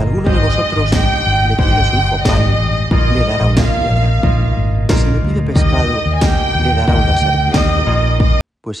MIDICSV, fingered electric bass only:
0, 0, Header, 1, 2, 480
1, 0, Start_track
1, 0, Key_signature, -3, "major"
1, 0, Tempo, 661230
1, 193, Time_signature, 4, 2, 24, 8
1, 6104, End_track
2, 0, Start_track
2, 0, Title_t, "Fingered electric bass"
2, 0, Program_c, 0, 33
2, 0, Note_on_c, 0, 31, 72
2, 153, Note_off_c, 0, 31, 0
2, 193, Note_on_c, 0, 32, 84
2, 390, Note_off_c, 0, 32, 0
2, 559, Note_on_c, 0, 32, 83
2, 753, Note_off_c, 0, 32, 0
2, 918, Note_on_c, 0, 32, 73
2, 1113, Note_off_c, 0, 32, 0
2, 1153, Note_on_c, 0, 32, 90
2, 1350, Note_off_c, 0, 32, 0
2, 1397, Note_on_c, 0, 31, 70
2, 1592, Note_off_c, 0, 31, 0
2, 1636, Note_on_c, 0, 32, 71
2, 1832, Note_off_c, 0, 32, 0
2, 1875, Note_on_c, 0, 33, 72
2, 2071, Note_off_c, 0, 33, 0
2, 2114, Note_on_c, 0, 34, 86
2, 2310, Note_off_c, 0, 34, 0
2, 2474, Note_on_c, 0, 34, 74
2, 2671, Note_off_c, 0, 34, 0
2, 2834, Note_on_c, 0, 34, 74
2, 3031, Note_off_c, 0, 34, 0
2, 3074, Note_on_c, 0, 34, 81
2, 3271, Note_off_c, 0, 34, 0
2, 3319, Note_on_c, 0, 32, 69
2, 3514, Note_off_c, 0, 32, 0
2, 3553, Note_on_c, 0, 34, 83
2, 3750, Note_off_c, 0, 34, 0
2, 3796, Note_on_c, 0, 38, 63
2, 3992, Note_off_c, 0, 38, 0
2, 4034, Note_on_c, 0, 39, 82
2, 4231, Note_off_c, 0, 39, 0
2, 4397, Note_on_c, 0, 39, 77
2, 4593, Note_off_c, 0, 39, 0
2, 4754, Note_on_c, 0, 39, 78
2, 4951, Note_off_c, 0, 39, 0
2, 4992, Note_on_c, 0, 39, 84
2, 5190, Note_off_c, 0, 39, 0
2, 5238, Note_on_c, 0, 38, 69
2, 5434, Note_off_c, 0, 38, 0
2, 5476, Note_on_c, 0, 39, 77
2, 5672, Note_off_c, 0, 39, 0
2, 5713, Note_on_c, 0, 34, 68
2, 6104, Note_off_c, 0, 34, 0
2, 6104, End_track
0, 0, End_of_file